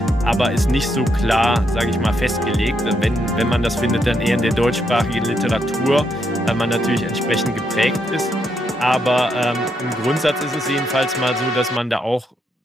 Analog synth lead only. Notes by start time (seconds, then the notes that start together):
Already playing: F4
0.57 G#4
2.05 G#4
3.03 F4
3.77 D4
4.51 G4
5.49 G4
6.48 G4
7.46 G4
8.44 F#4
8.93 F#4
9.43 F#4
9.92 F#4
10.41 F#4
10.66 F#4
10.90 F#4
11.15 F#4
11.39 F#4
11.64 F#4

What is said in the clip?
aber ist nicht so klar, sage ich mal, festgelegt. Wenn, wenn man das findet, dann eher in der deutschsprachigen Literatur, weil man natürlich entsprechend geprägt ist. Aber ähm, im Grundsatz ist es jedenfalls mal so, dass man da auch